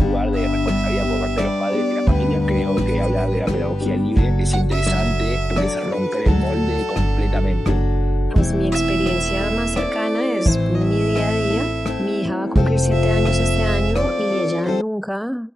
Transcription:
Already playing: G2
0.00 G1 D3 G3 B3 D4 G4
0.34 E5
0.67 G3 B3 D4 G4, cross-stick, closed hi-hat
1.02 G3 B3 D4 G4
1.37 G3 B3 D4 G4 D5, cross-stick, closed hi-hat
1.72 G3 B3 D4 G4
2.07 D2 G2 D3 G3 B3 D4 G4 B4, kick, closed hi-hat
2.42 B4
2.76 A1 G3 B3 D4 G4, cross-stick, closed hi-hat
3.46 G1 G3 B3 D4 G4, cross-stick, closed hi-hat
3.81 G3 B3 D4 G4
4.16 F#1 F#3 D4 F#4 A4, kick, closed hi-hat
4.53 F#5
4.71 E5
4.86 F#3 D4 F#4 A4, cross-stick, closed hi-hat
5.56 F#3 D4 F#4 A4 D5, cross-stick, closed hi-hat
5.90 D4 F#4 A4 B4
6.26 D2 F#3 D4 F#4 A4, kick, closed hi-hat
6.95 G1 F#3 D4 F#4 A4, cross-stick, closed hi-hat
7.30 D4 F#4 A4
7.65 F#1 F#3 D4 F#4 A4, cross-stick, closed hi-hat
8.36 E1 E3 A3 C4 E4 A4, kick, closed hi-hat
8.72 E5
9.05 A3 C4 E4 A4, cross-stick, closed hi-hat
9.40 C4 E4 A4
9.75 A3 C4 E4 A4 D5, cross-stick, closed hi-hat
10.46 A1 E3 A3 C4 E4 A4 C5, kick, closed hi-hat
10.75 D#5
10.82 E5
11.16 A3 C4 E4 A4, cross-stick, closed hi-hat
11.50 C4 E4 A4
11.85 A3 C4 E4 A4, cross-stick, closed hi-hat
12.56 F1 F3 C4 F4 A4, kick, closed hi-hat
12.92 E5
13.25 F3 C4 F4 A4, cross-stick, closed hi-hat
13.95 F3 C4 F4 A4 D5, cross-stick, closed hi-hat
14.30 C4 F4 A4
14.65 F3 C4 F4 A4 C5

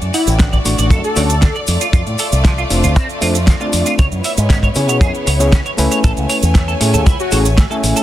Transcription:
Already playing: F#4 D5
0.02 F#2, closed hi-hat, cabasa
0.14 E4 F#5, open hi-hat, shaker
0.27 A1, closed hi-hat, cabasa, shaker
0.39 D4, kick, snare, closed hi-hat, cabasa, shaker
0.53 D5, kick, cabasa
0.65 A1 A3 D4 F#4 C#6, open hi-hat, shaker
0.78 A1 D5, closed hi-hat, cabasa, shaker
0.90 F#2 A4, kick, closed hi-hat, cabasa, shaker
1.04 A4, closed hi-hat, cabasa
1.16 D2 A3 C#4 D4 F#4 C#5 D5, open hi-hat, shaker
1.30 closed hi-hat, cabasa, shaker
1.42 D4, kick, snare, closed hi-hat, cabasa, shaker
1.55 D5, cabasa
1.67 F2 A3 F4, open hi-hat, shaker
1.81 F4, closed hi-hat, cabasa, shaker
1.93 F2 F4, kick, closed hi-hat, cabasa, shaker
2.07 A2, closed hi-hat, cabasa
2.19 A4, open hi-hat, shaker
2.32 C2, closed hi-hat, cabasa, shaker
2.44 F3, kick, snare, closed hi-hat, cabasa, shaker
2.58 F4, cabasa
2.70 F1 A3 C4 D4 F4 C5, open hi-hat, shaker
2.84 D2 F4, closed hi-hat, cabasa, shaker
2.96 A2 C4, kick, closed hi-hat, cabasa, shaker
3.09 closed hi-hat, cabasa
3.21 F2 A3 C4 D4 F4 C5, open hi-hat, shaker
3.35 closed hi-hat, cabasa, shaker
3.47 F3, kick, snare, closed hi-hat, cabasa, shaker
3.60 A3 C4 D4 F4 D5, cabasa
3.73 F2, open hi-hat, shaker
3.86 F4, closed hi-hat, cabasa, shaker
3.98 C#2 B3 E4 C#5, kick, closed hi-hat, cabasa, shaker
4.12 F#2, closed hi-hat, cabasa
4.24 E5, open hi-hat, shaker
4.37 G#2, closed hi-hat, cabasa, shaker
4.50 C#4, kick, snare, closed hi-hat, cabasa, shaker
4.63 C#5, kick, cabasa
4.75 C#3 B3 C#4 E4 G#4 C#5, open hi-hat, shaker
4.88 B2 C#5, closed hi-hat, cabasa, shaker
5.01 F#2 G#4, kick, closed hi-hat, cabasa, shaker
5.15 closed hi-hat, cabasa
5.27 C#2 C#5, open hi-hat, shaker
5.40 B3 C#4 E4 G#4 C#5, closed hi-hat, cabasa, shaker
5.52 C#4, kick, snare, closed hi-hat, cabasa, shaker
5.66 C#5, closed hi-hat, cabasa
5.77 C#2 A3 C#4 E4 B4 G#5, open hi-hat, shaker
5.92 C#5, closed hi-hat, cabasa, shaker
6.04 A1 A3 A4 C#5 G#5, kick, closed hi-hat, cabasa, shaker
6.17 C#2, closed hi-hat, cabasa
6.29 C#5, open hi-hat, shaker
6.43 E2, closed hi-hat, cabasa, shaker
6.55 A3, kick, snare, closed hi-hat, cabasa, shaker
6.68 A4, cabasa
6.80 A2 A3 C#4 E4 G#4 C#5, open hi-hat, shaker
6.94 E2 A4, closed hi-hat, cabasa, shaker
7.06 C#2 E4, kick, closed hi-hat, cabasa, shaker
7.20 F#4, closed hi-hat, cabasa
7.32 A1 A3 C#4 E4 G#4 A4 C#5, open hi-hat, shaker
7.45 closed hi-hat, cabasa, shaker
7.57 A3, kick, snare, closed hi-hat, cabasa, shaker
7.70 A3 C#4 E4 A4 E5 G#5, cabasa
7.83 A1, open hi-hat, shaker
7.96 A4, closed hi-hat, cabasa, shaker

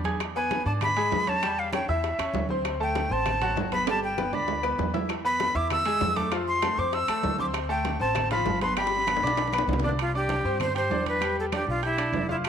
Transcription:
Already playing: E2
0.04 G#4 G#5 G#6, high bongo, high conga, high timbale
0.20 high bongo, high conga, high timbale, claves
0.35 B3 B4 G#5 B5, high conga
0.51 high bongo, high conga, high timbale, low timbale
0.66 G#2 D4 D5 A5 D6, high conga
0.81 B5, high bongo, high conga, low conga, high timbale, claves
0.96 G#3 G#4 G#5, high conga, high timbale
1.11 E2, high bongo, low bongo, high conga, low timbale
1.27 C#4 C#5 A5 C#6, high conga, high timbale
1.42 G3 G4 G5, high bongo, high timbale, claves
1.58 F5, high conga
1.73 C#4 C#5 G5 C#6, high bongo, high conga, high timbale, low timbale, claves
1.88 E2 E4 E5 E6, high bongo, high conga
2.03 high bongo, high conga, high timbale
2.19 E2 C#4 C#5 C#6, high bongo, high conga, high timbale, claves
2.34 D2, high bongo, low bongo, high conga, low timbale
2.49 C4 C5 C6, high bongo, high conga
2.64 high bongo, high conga, high timbale, claves
2.80 A3 A4 G5 A5, high conga
2.95 high bongo, high conga, high timbale, low timbale
3.10 A1 C4 C5 A5 C6, high conga
3.26 high bongo, high conga, low conga, high timbale, claves
3.41 F#3 F#4 F#5, high conga, low conga, high timbale
3.56 G1, high bongo, low bongo, high conga, low timbale
3.72 B3 B4 B5, high conga, high timbale
3.87 G3 G4 G5 A5, high bongo, high conga, high timbale, claves
4.03 G5, high conga
4.18 B3 B4 B5, high bongo, high conga, claves
4.33 D2 D4 D5 B5 D6, high bongo, high conga, low timbale
4.48 high bongo, high conga, low timbale
4.63 B3 B4 B5, high bongo, high conga, low timbale, claves
4.78 E2, high bongo, low bongo, high conga, low timbale
4.94 E4 E5 E6, high bongo, high conga, low timbale
5.09 high bongo, high conga, high timbale, claves
5.25 B3 B4 B5, high conga
5.40 high bongo, high conga, high timbale, low timbale
5.55 E2 E4 E5 D6 E6, high conga
5.70 E6, high bongo, high conga, low conga, high timbale, claves
5.85 G#3 G#4 G#5, high conga, high timbale
6.01 F2, high bongo, low bongo, high conga, low timbale
6.16 A3 A4 A5 D6, high conga, high timbale
6.32 F3 F4 F5, high bongo, high conga, high timbale, claves
6.48 C6, high conga
6.62 A3 A4 A5, high bongo, high conga, high timbale, low timbale, claves
6.78 F2 C4 C5 C6 D6, high bongo, high conga
6.93 E6, high bongo, high conga, high timbale
7.08 E2 A3 A4 A5, high bongo, high conga, high timbale, claves
7.23 D2, high bongo, low bongo, high conga, low timbale
7.38 C4 C5 C6 D6, high bongo, high conga
7.54 high bongo, high conga, high timbale, claves
7.69 A3 A4 G5 A5, high conga
7.85 high bongo, high conga, high timbale, low timbale
8.00 A1 C4 C5 A5 C6, high conga
8.15 high bongo, high conga, low conga, high timbale, claves
8.31 F3 F4 F5 B5, high conga, low conga, high timbale
8.46 G1, high bongo, low bongo, high conga, low timbale
8.61 B3 B4 B5 C6, high conga, high timbale
8.77 G3 G4 G5 B5, high bongo, high timbale, claves
8.87 high bongo
8.92 high conga
8.97 high bongo
9.07 B3 B4 B5, high conga, high timbale, low timbale, claves
9.16 low bongo
9.22 B1 D4 D5 D6, high conga
9.27 low bongo
9.37 low bongo, high conga, high timbale
9.47 low bongo
9.53 B3 B4 B5, high conga, high timbale, claves
9.58 low bongo
9.67 C2, low bongo, low timbale
9.73 low conga
9.79 low bongo, low conga
9.84 D4 D5 D6
9.89 low bongo
9.98 F4, high conga, high timbale, claves
10.14 D4 G4 D5 D6, high conga
10.29 high conga, high timbale, low timbale
10.44 G2 C4 C5 C6, high conga
10.60 C5, high conga, low conga, high timbale, claves
10.75 G4 C5 G5 G6, high conga, high timbale
10.90 E2 D4 D5 D6, high conga, low timbale
11.06 B4, high conga, high timbale
11.21 G3 G4 G5, high conga, high timbale, claves
11.37 A4, high conga
11.52 D4 G4 D5 D6, high conga, high timbale, low timbale, claves
11.67 B1 F4, high conga
11.83 E4 G4 G5 G6, high conga, high timbale
11.98 D4 D5 D6, high conga, high timbale, claves
12.13 F1, high conga, low timbale
12.29 E4 F4 F5 F6, high conga
12.44 high conga, high timbale, claves

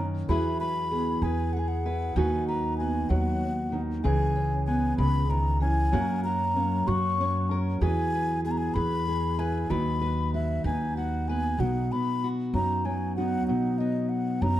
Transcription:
Already playing: F#2 D#3 A#3 C#4 F#4 A#4
0.29 E2 E3 F#3 E4 G#4 B4 B5
0.60 B4 B5
0.92 B3 G#4
1.22 E2 G#4 B4 G#5
1.53 G#4 F#5
1.59 G#5
1.68 F#5
1.86 E4 B4
2.16 D#2 D#3 F#3 D#4 F#4 B4 G#5
2.48 B4 A#5
2.77 B3 F#4 G#5
3.09 D#2 F#3 F#4 F#5
3.72 D#3 D#4
4.04 C#2 C#3 E3 G#4 G#5
4.36 C#4
4.66 B3 G#5
4.98 C#2 C#3 G#4 B5
5.29 D#3 A#5
5.60 E3 C#4 G#5
5.92 F#2 F#3 A#3 C#4 F#4 A#4
6.24 F#4 A#5
6.56 A#3 C#4
6.87 F#2 F#4 C#6
7.21 C#4
7.49 C#4 A#4
7.81 E2 E3 F#3 G#4 B4 G#5
8.15 B4
8.44 B3 G#4 G#5
8.51 A#5
8.58 G#5
8.74 E2 G#4 B4 B5
9.08 G#4
9.38 E4 B4 G#5
9.70 D#2 D#3 F#3 B4 B5
10.01 B4
10.34 F#3 F#4 E5
10.64 D#2 D#4 B4 G#5
10.97 F#4 F#5
11.28 B3 B4 G#5
11.59 B1 B2 F#3 D#4 F#5
11.92 B3 B5
12.24 F#4
12.54 F#2 F#3 B3 D#4 A#5
12.85 F#3 G#5
13.16 F#3 B3 D#4 F#5
13.48 B1 B2 F#3 D#4 F#5
13.78 B3 D#5
14.09 F#5
14.42 F#2 F#3 B3 D#4 A#5

